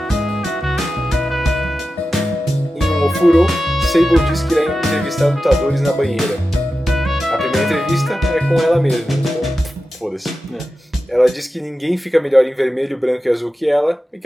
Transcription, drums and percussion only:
0.10 kick, closed hi-hat, tambourine, muted conga, high conga
0.29 tambourine
0.44 closed hi-hat, tambourine, muted conga, high conga
0.78 snare, clap, closed hi-hat, tambourine
1.11 kick, closed hi-hat, tambourine, muted conga
1.45 kick, closed hi-hat, tambourine, muted conga, low conga
1.64 high conga
1.79 closed hi-hat, tambourine
1.97 tambourine, high conga
2.13 snare, clap, closed hi-hat, tambourine, muted conga
2.32 high conga
2.47 closed hi-hat, tambourine, muted conga, low conga
2.80 kick, closed hi-hat, tambourine, muted conga, high conga
3.15 closed hi-hat, tambourine, muted conga, high conga
3.33 tambourine
3.49 snare, clap, closed hi-hat, tambourine, muted conga
3.82 kick, closed hi-hat, tambourine
4.16 kick, closed hi-hat, tambourine, muted conga, low conga
4.34 high conga
4.50 closed hi-hat, tambourine, muted conga
4.68 high conga
4.84 snare, clap, closed hi-hat, tambourine
5.02 tambourine, high conga
5.18 closed hi-hat, tambourine, muted conga, low conga
5.51 kick, closed hi-hat, tambourine, muted conga, high conga
5.70 tambourine
5.85 closed hi-hat, tambourine, muted conga, high conga
6.04 tambourine
6.19 snare, clap, closed hi-hat, tambourine
6.52 kick, closed hi-hat, tambourine, muted conga
6.86 kick, closed hi-hat, tambourine, muted conga, low conga
7.05 high conga
7.20 closed hi-hat, tambourine, muted conga
7.39 high conga
7.54 snare, clap, closed hi-hat, tambourine, muted conga
7.73 tambourine, high conga
7.89 closed hi-hat, tambourine, muted conga, low conga
8.22 kick, snare, tambourine, muted conga, high conga
8.40 tambourine
8.56 snare, tambourine, high conga
8.90 snare, tambourine, muted conga
9.09 snare
9.23 snare, tambourine, muted conga
9.42 snare
9.58 kick, closed hi-hat, muted conga, low conga
9.76 high conga
9.92 closed hi-hat
10.25 snare, closed hi-hat
10.44 high conga
10.60 closed hi-hat, muted conga, low conga
10.93 kick, closed hi-hat, high conga
11.27 closed hi-hat, muted conga, high conga

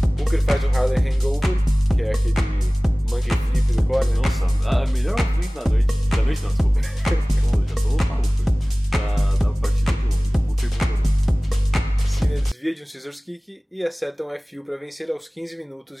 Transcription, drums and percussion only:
0.03 kick, closed hi-hat, cabasa
0.17 snare, cabasa
0.26 cross-stick, closed hi-hat, open hi-hat, cabasa
0.40 closed hi-hat, cabasa
0.50 kick, snare, clap, closed hi-hat, cabasa
0.73 closed hi-hat, open hi-hat, cabasa
0.87 closed hi-hat, cabasa
0.96 kick, closed hi-hat, cabasa
1.10 snare, open hi-hat, cabasa
1.20 closed hi-hat, open hi-hat, cabasa
1.34 closed hi-hat, cabasa
1.44 kick, snare, clap, closed hi-hat, cabasa
1.58 cabasa
1.67 closed hi-hat, open hi-hat, cabasa
1.81 closed hi-hat, cabasa
1.86 closed hi-hat
1.91 kick, closed hi-hat, cabasa
2.05 cabasa
2.14 cross-stick, closed hi-hat, open hi-hat, cabasa
2.28 closed hi-hat, cabasa
2.37 kick, snare, clap, closed hi-hat, cabasa
2.61 closed hi-hat, open hi-hat, cabasa
2.75 closed hi-hat, cabasa
2.84 kick, closed hi-hat, cabasa
2.99 cabasa
3.08 closed hi-hat, open hi-hat, cabasa
3.22 snare, closed hi-hat, cabasa
3.31 kick, snare, clap, closed hi-hat, cabasa
3.46 cabasa
3.54 open hi-hat, cabasa
3.69 closed hi-hat, cabasa
3.73 closed hi-hat
3.78 kick, closed hi-hat, cabasa
3.92 snare, cabasa
4.02 cross-stick, closed hi-hat, open hi-hat, cabasa
4.15 closed hi-hat, cabasa
4.25 kick, snare, clap, closed hi-hat, cabasa
4.40 cabasa
4.48 closed hi-hat, open hi-hat, cabasa
4.62 closed hi-hat, cabasa
4.72 kick, closed hi-hat, cabasa
4.86 snare, open hi-hat, cabasa
4.95 closed hi-hat, open hi-hat, cabasa
5.09 closed hi-hat, cabasa
5.19 kick, snare, clap, closed hi-hat, cabasa
5.33 cabasa
5.42 closed hi-hat, open hi-hat, cabasa
5.56 closed hi-hat, cabasa
5.61 closed hi-hat
5.66 kick, closed hi-hat, ride, cabasa
5.80 cabasa
5.89 cross-stick, closed hi-hat, open hi-hat, ride, cabasa
6.03 closed hi-hat, cabasa
6.12 kick, snare, clap, closed hi-hat, ride, cabasa
6.36 closed hi-hat, open hi-hat, ride, cabasa
6.50 closed hi-hat, cabasa
6.60 kick, closed hi-hat, ride, cabasa
6.74 cabasa
6.83 closed hi-hat, open hi-hat, ride, cabasa
6.96 snare, closed hi-hat, cabasa
7.06 kick, snare, clap, closed hi-hat, ride, cabasa
7.21 cabasa
7.29 open hi-hat, ride, cabasa
7.44 closed hi-hat, cabasa
7.48 closed hi-hat
7.53 kick, closed hi-hat, ride, cabasa
7.67 snare, cabasa
7.76 cross-stick, closed hi-hat, open hi-hat, ride, cabasa
7.90 closed hi-hat, cabasa
8.00 kick, snare, clap, closed hi-hat, ride, cabasa
8.24 closed hi-hat, open hi-hat, ride, cabasa
8.37 closed hi-hat, cabasa
8.47 kick, closed hi-hat, ride, cabasa
8.60 snare, open hi-hat, cabasa
8.70 closed hi-hat, open hi-hat, ride, cabasa
8.84 closed hi-hat, cabasa
8.93 kick, snare, clap, closed hi-hat, cabasa
9.08 cabasa
9.17 closed hi-hat, open hi-hat, ride, cabasa
9.31 closed hi-hat, cabasa
9.36 closed hi-hat
9.40 kick, closed hi-hat, ride, cabasa
9.55 cabasa
9.64 cross-stick, closed hi-hat, open hi-hat, ride, cabasa
9.78 closed hi-hat, cabasa
9.87 kick, snare, clap, closed hi-hat, ride, cabasa
10.11 closed hi-hat, open hi-hat, ride, cabasa
10.25 closed hi-hat, cabasa
10.34 kick, closed hi-hat, ride, cabasa
10.49 cabasa
10.58 snare, closed hi-hat, open hi-hat, ride, cabasa
10.72 snare, closed hi-hat, cabasa
10.81 kick, snare, clap, closed hi-hat, ride, cabasa
10.96 cabasa
11.05 closed hi-hat, open hi-hat, ride, cabasa
11.18 closed hi-hat, cabasa
11.23 closed hi-hat
11.28 kick, closed hi-hat, ride, cabasa
11.42 snare, cabasa
11.52 cross-stick, snare, closed hi-hat, open hi-hat, ride, cabasa
11.65 closed hi-hat, cabasa
11.75 kick, snare, clap, closed hi-hat, cabasa
11.99 snare, closed hi-hat, open hi-hat, ride, cabasa
12.04 snare, closed hi-hat
12.12 snare, closed hi-hat, cabasa
12.16 snare, closed hi-hat
12.22 kick, closed hi-hat, ride, cabasa
12.36 snare, open hi-hat, cabasa
12.45 snare, closed hi-hat, open hi-hat, ride, cabasa

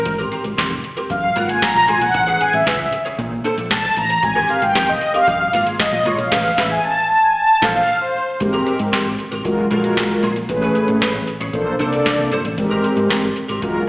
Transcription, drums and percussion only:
0.05 kick, closed hi-hat
0.19 closed hi-hat
0.32 closed hi-hat
0.44 closed hi-hat
0.58 kick, snare, closed hi-hat
0.84 closed hi-hat
0.97 closed hi-hat
1.10 kick, closed hi-hat
1.36 closed hi-hat
1.49 closed hi-hat
1.62 kick, snare, closed hi-hat
1.88 closed hi-hat
2.01 closed hi-hat
2.14 kick, closed hi-hat
2.28 closed hi-hat
2.41 closed hi-hat
2.53 closed hi-hat
2.66 kick, snare, closed hi-hat
2.92 closed hi-hat
3.06 closed hi-hat
3.19 kick, closed hi-hat
3.45 closed hi-hat
3.58 closed hi-hat
3.71 kick, snare, closed hi-hat
3.96 closed hi-hat
4.10 closed hi-hat
4.23 kick, closed hi-hat
4.36 closed hi-hat
4.49 closed hi-hat
4.62 closed hi-hat
4.75 kick, snare, closed hi-hat
5.01 closed hi-hat
5.14 closed hi-hat
5.27 kick, closed hi-hat
5.53 closed hi-hat
5.67 closed hi-hat
5.79 kick, snare, closed hi-hat
6.05 closed hi-hat
6.19 closed hi-hat
6.32 kick, snare, crash
6.58 kick, snare
7.62 kick, snare, crash
8.40 kick, closed hi-hat
8.54 closed hi-hat
8.67 closed hi-hat
8.79 closed hi-hat
8.93 kick, snare, closed hi-hat
9.19 closed hi-hat
9.32 closed hi-hat
9.45 kick, closed hi-hat
9.71 closed hi-hat
9.84 closed hi-hat
9.97 kick, snare, closed hi-hat
10.23 closed hi-hat
10.36 closed hi-hat
10.49 kick, closed hi-hat
10.62 closed hi-hat
10.75 closed hi-hat
10.88 closed hi-hat
11.01 kick, snare, closed hi-hat
11.27 closed hi-hat
11.41 closed hi-hat
11.53 kick, closed hi-hat
11.79 closed hi-hat
11.93 closed hi-hat
12.06 kick, snare, closed hi-hat
12.32 closed hi-hat
12.45 closed hi-hat
12.58 kick, closed hi-hat
12.71 closed hi-hat
12.84 closed hi-hat
12.97 closed hi-hat
13.10 kick, snare, closed hi-hat
13.36 closed hi-hat
13.49 closed hi-hat
13.62 kick, closed hi-hat

